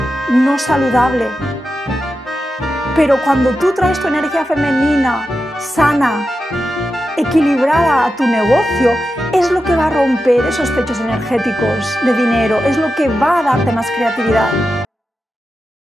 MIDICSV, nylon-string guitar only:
0, 0, Header, 1, 2, 480
1, 0, Start_track
1, 0, Key_signature, -2, "minor"
1, 0, Tempo, 480769
1, 1873, Time_signature, 4, 2, 24, 8
1, 2834, Tempo, 486618
1, 14682, End_track
2, 0, Start_track
2, 0, Title_t, "Nylon-string guitar"
2, 0, Program_c, 0, 24
2, 674, Note_on_c, 0, 48, 58
2, 679, Note_on_c, 0, 51, 65
2, 683, Note_on_c, 0, 55, 63
2, 684, Note_on_c, 0, 62, 66
2, 684, Note_on_c, 0, 67, 65
2, 843, Note_off_c, 0, 48, 0
2, 845, Note_off_c, 0, 51, 0
2, 847, Note_off_c, 0, 55, 0
2, 848, Note_off_c, 0, 62, 0
2, 848, Note_off_c, 0, 67, 0
2, 910, Note_on_c, 0, 48, 59
2, 919, Note_on_c, 0, 55, 59
2, 920, Note_on_c, 0, 51, 54
2, 923, Note_on_c, 0, 62, 57
2, 926, Note_on_c, 0, 67, 60
2, 1080, Note_off_c, 0, 48, 0
2, 1084, Note_off_c, 0, 55, 0
2, 1085, Note_off_c, 0, 51, 0
2, 1086, Note_off_c, 0, 62, 0
2, 1088, Note_off_c, 0, 67, 0
2, 1394, Note_on_c, 0, 48, 62
2, 1400, Note_on_c, 0, 51, 62
2, 1402, Note_on_c, 0, 55, 60
2, 1404, Note_on_c, 0, 62, 63
2, 1408, Note_on_c, 0, 67, 64
2, 1561, Note_off_c, 0, 48, 0
2, 1564, Note_off_c, 0, 51, 0
2, 1565, Note_off_c, 0, 55, 0
2, 1566, Note_off_c, 0, 62, 0
2, 1568, Note_off_c, 0, 67, 0
2, 1875, Note_on_c, 0, 60, 79
2, 1880, Note_on_c, 0, 63, 84
2, 1888, Note_on_c, 0, 69, 78
2, 1962, Note_off_c, 0, 60, 0
2, 1965, Note_off_c, 0, 63, 0
2, 1969, Note_off_c, 0, 69, 0
2, 2601, Note_on_c, 0, 60, 58
2, 2606, Note_on_c, 0, 63, 65
2, 2611, Note_on_c, 0, 69, 70
2, 2766, Note_off_c, 0, 60, 0
2, 2769, Note_off_c, 0, 63, 0
2, 2771, Note_off_c, 0, 69, 0
2, 2847, Note_on_c, 0, 60, 61
2, 2852, Note_on_c, 0, 69, 63
2, 2853, Note_on_c, 0, 63, 63
2, 3009, Note_off_c, 0, 60, 0
2, 3011, Note_off_c, 0, 69, 0
2, 3012, Note_off_c, 0, 63, 0
2, 3315, Note_on_c, 0, 60, 58
2, 3317, Note_on_c, 0, 63, 58
2, 3324, Note_on_c, 0, 69, 68
2, 3482, Note_off_c, 0, 60, 0
2, 3483, Note_off_c, 0, 63, 0
2, 3487, Note_off_c, 0, 69, 0
2, 3800, Note_on_c, 0, 50, 81
2, 3808, Note_on_c, 0, 57, 78
2, 3813, Note_on_c, 0, 62, 80
2, 3815, Note_on_c, 0, 66, 89
2, 3887, Note_off_c, 0, 50, 0
2, 3891, Note_off_c, 0, 57, 0
2, 3893, Note_off_c, 0, 62, 0
2, 3894, Note_off_c, 0, 66, 0
2, 4526, Note_on_c, 0, 50, 59
2, 4532, Note_on_c, 0, 57, 64
2, 4536, Note_on_c, 0, 66, 66
2, 4537, Note_on_c, 0, 62, 66
2, 4691, Note_off_c, 0, 50, 0
2, 4694, Note_off_c, 0, 57, 0
2, 4696, Note_off_c, 0, 62, 0
2, 4696, Note_off_c, 0, 66, 0
2, 4757, Note_on_c, 0, 50, 57
2, 4766, Note_on_c, 0, 57, 61
2, 4772, Note_on_c, 0, 62, 64
2, 4774, Note_on_c, 0, 66, 59
2, 4927, Note_off_c, 0, 50, 0
2, 4931, Note_off_c, 0, 57, 0
2, 4935, Note_off_c, 0, 62, 0
2, 4936, Note_off_c, 0, 66, 0
2, 5239, Note_on_c, 0, 50, 49
2, 5250, Note_on_c, 0, 57, 58
2, 5251, Note_on_c, 0, 62, 54
2, 5256, Note_on_c, 0, 66, 54
2, 5410, Note_off_c, 0, 50, 0
2, 5416, Note_off_c, 0, 57, 0
2, 5416, Note_off_c, 0, 62, 0
2, 5419, Note_off_c, 0, 66, 0
2, 5721, Note_on_c, 0, 53, 73
2, 5726, Note_on_c, 0, 58, 81
2, 5727, Note_on_c, 0, 62, 76
2, 5732, Note_on_c, 0, 65, 80
2, 5815, Note_off_c, 0, 53, 0
2, 5817, Note_off_c, 0, 58, 0
2, 5817, Note_off_c, 0, 62, 0
2, 5820, Note_off_c, 0, 65, 0
2, 6450, Note_on_c, 0, 53, 62
2, 6452, Note_on_c, 0, 58, 60
2, 6458, Note_on_c, 0, 62, 65
2, 6459, Note_on_c, 0, 65, 66
2, 6620, Note_off_c, 0, 53, 0
2, 6620, Note_off_c, 0, 58, 0
2, 6624, Note_off_c, 0, 62, 0
2, 6624, Note_off_c, 0, 65, 0
2, 6698, Note_on_c, 0, 53, 56
2, 6702, Note_on_c, 0, 62, 62
2, 6703, Note_on_c, 0, 58, 58
2, 6706, Note_on_c, 0, 65, 64
2, 6863, Note_off_c, 0, 53, 0
2, 6865, Note_off_c, 0, 58, 0
2, 6865, Note_off_c, 0, 62, 0
2, 6867, Note_off_c, 0, 65, 0
2, 7188, Note_on_c, 0, 53, 54
2, 7189, Note_on_c, 0, 58, 62
2, 7193, Note_on_c, 0, 62, 64
2, 7196, Note_on_c, 0, 65, 68
2, 7347, Note_off_c, 0, 53, 0
2, 7348, Note_off_c, 0, 58, 0
2, 7350, Note_off_c, 0, 62, 0
2, 7351, Note_off_c, 0, 65, 0
2, 7674, Note_on_c, 0, 55, 72
2, 7675, Note_on_c, 0, 51, 75
2, 7684, Note_on_c, 0, 63, 80
2, 7685, Note_on_c, 0, 65, 77
2, 7751, Note_off_c, 0, 55, 0
2, 7752, Note_off_c, 0, 51, 0
2, 7756, Note_off_c, 0, 63, 0
2, 7757, Note_off_c, 0, 65, 0
2, 8364, Note_on_c, 0, 51, 67
2, 8373, Note_on_c, 0, 55, 62
2, 8375, Note_on_c, 0, 63, 63
2, 8375, Note_on_c, 0, 65, 65
2, 8531, Note_off_c, 0, 51, 0
2, 8535, Note_off_c, 0, 55, 0
2, 8536, Note_off_c, 0, 63, 0
2, 8537, Note_off_c, 0, 65, 0
2, 8596, Note_on_c, 0, 51, 54
2, 8600, Note_on_c, 0, 55, 60
2, 8603, Note_on_c, 0, 63, 67
2, 8606, Note_on_c, 0, 65, 61
2, 8765, Note_off_c, 0, 51, 0
2, 8767, Note_off_c, 0, 55, 0
2, 8769, Note_off_c, 0, 63, 0
2, 8770, Note_off_c, 0, 65, 0
2, 9082, Note_on_c, 0, 55, 65
2, 9085, Note_on_c, 0, 51, 54
2, 9089, Note_on_c, 0, 65, 68
2, 9091, Note_on_c, 0, 63, 62
2, 9246, Note_off_c, 0, 55, 0
2, 9248, Note_off_c, 0, 51, 0
2, 9250, Note_off_c, 0, 63, 0
2, 9250, Note_off_c, 0, 65, 0
2, 9547, Note_on_c, 0, 50, 77
2, 9548, Note_on_c, 0, 58, 76
2, 9552, Note_on_c, 0, 62, 87
2, 9559, Note_on_c, 0, 67, 87
2, 9638, Note_off_c, 0, 50, 0
2, 9639, Note_off_c, 0, 58, 0
2, 9641, Note_off_c, 0, 62, 0
2, 9644, Note_off_c, 0, 67, 0
2, 10259, Note_on_c, 0, 50, 57
2, 10266, Note_on_c, 0, 58, 66
2, 10268, Note_on_c, 0, 62, 68
2, 10274, Note_on_c, 0, 67, 63
2, 10429, Note_off_c, 0, 50, 0
2, 10433, Note_off_c, 0, 58, 0
2, 10434, Note_off_c, 0, 62, 0
2, 10437, Note_off_c, 0, 67, 0
2, 10500, Note_on_c, 0, 50, 62
2, 10503, Note_on_c, 0, 57, 59
2, 10511, Note_on_c, 0, 60, 64
2, 10514, Note_on_c, 0, 66, 67
2, 10669, Note_off_c, 0, 50, 0
2, 10671, Note_off_c, 0, 57, 0
2, 10675, Note_off_c, 0, 60, 0
2, 10677, Note_off_c, 0, 66, 0
2, 10973, Note_on_c, 0, 50, 62
2, 10975, Note_on_c, 0, 57, 63
2, 10982, Note_on_c, 0, 60, 64
2, 10989, Note_on_c, 0, 66, 68
2, 11145, Note_off_c, 0, 50, 0
2, 11145, Note_off_c, 0, 57, 0
2, 11149, Note_off_c, 0, 60, 0
2, 11152, Note_off_c, 0, 66, 0
2, 11458, Note_on_c, 0, 50, 76
2, 11458, Note_on_c, 0, 53, 70
2, 11462, Note_on_c, 0, 58, 83
2, 11462, Note_on_c, 0, 62, 76
2, 11467, Note_on_c, 0, 67, 85
2, 11547, Note_off_c, 0, 53, 0
2, 11548, Note_off_c, 0, 50, 0
2, 11549, Note_off_c, 0, 58, 0
2, 11549, Note_off_c, 0, 62, 0
2, 11552, Note_off_c, 0, 67, 0
2, 12180, Note_on_c, 0, 50, 57
2, 12187, Note_on_c, 0, 58, 61
2, 12188, Note_on_c, 0, 53, 65
2, 12189, Note_on_c, 0, 62, 57
2, 12194, Note_on_c, 0, 67, 64
2, 12348, Note_off_c, 0, 50, 0
2, 12351, Note_off_c, 0, 53, 0
2, 12351, Note_off_c, 0, 58, 0
2, 12352, Note_off_c, 0, 62, 0
2, 12354, Note_off_c, 0, 67, 0
2, 12423, Note_on_c, 0, 50, 59
2, 12432, Note_on_c, 0, 53, 59
2, 12432, Note_on_c, 0, 58, 57
2, 12435, Note_on_c, 0, 62, 63
2, 12438, Note_on_c, 0, 67, 60
2, 12591, Note_off_c, 0, 50, 0
2, 12595, Note_off_c, 0, 53, 0
2, 12595, Note_off_c, 0, 58, 0
2, 12597, Note_off_c, 0, 62, 0
2, 12598, Note_off_c, 0, 67, 0
2, 12908, Note_on_c, 0, 53, 61
2, 12910, Note_on_c, 0, 50, 57
2, 12913, Note_on_c, 0, 58, 55
2, 12913, Note_on_c, 0, 62, 64
2, 12920, Note_on_c, 0, 67, 60
2, 13079, Note_off_c, 0, 50, 0
2, 13079, Note_off_c, 0, 53, 0
2, 13081, Note_off_c, 0, 58, 0
2, 13081, Note_off_c, 0, 62, 0
2, 13084, Note_off_c, 0, 67, 0
2, 13395, Note_on_c, 0, 50, 87
2, 13398, Note_on_c, 0, 58, 93
2, 13401, Note_on_c, 0, 53, 95
2, 13404, Note_on_c, 0, 62, 93
2, 13405, Note_on_c, 0, 67, 104
2, 13485, Note_off_c, 0, 50, 0
2, 13486, Note_off_c, 0, 58, 0
2, 13487, Note_off_c, 0, 53, 0
2, 13489, Note_off_c, 0, 62, 0
2, 13489, Note_off_c, 0, 67, 0
2, 14109, Note_on_c, 0, 50, 76
2, 14114, Note_on_c, 0, 53, 78
2, 14115, Note_on_c, 0, 62, 87
2, 14117, Note_on_c, 0, 58, 74
2, 14122, Note_on_c, 0, 67, 78
2, 14281, Note_off_c, 0, 50, 0
2, 14283, Note_off_c, 0, 53, 0
2, 14283, Note_off_c, 0, 62, 0
2, 14284, Note_off_c, 0, 58, 0
2, 14287, Note_off_c, 0, 67, 0
2, 14350, Note_on_c, 0, 53, 95
2, 14354, Note_on_c, 0, 50, 96
2, 14356, Note_on_c, 0, 58, 101
2, 14357, Note_on_c, 0, 62, 94
2, 14360, Note_on_c, 0, 67, 97
2, 14442, Note_off_c, 0, 53, 0
2, 14444, Note_off_c, 0, 50, 0
2, 14445, Note_off_c, 0, 58, 0
2, 14446, Note_off_c, 0, 62, 0
2, 14447, Note_off_c, 0, 67, 0
2, 14682, End_track
0, 0, End_of_file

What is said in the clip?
no saludable. Pero cuando tú traes tu energía femenina sana, equilibrada a tu negocio, es lo que va a romper esos techos energéticos de dinero, es lo que va a darte más creatividad.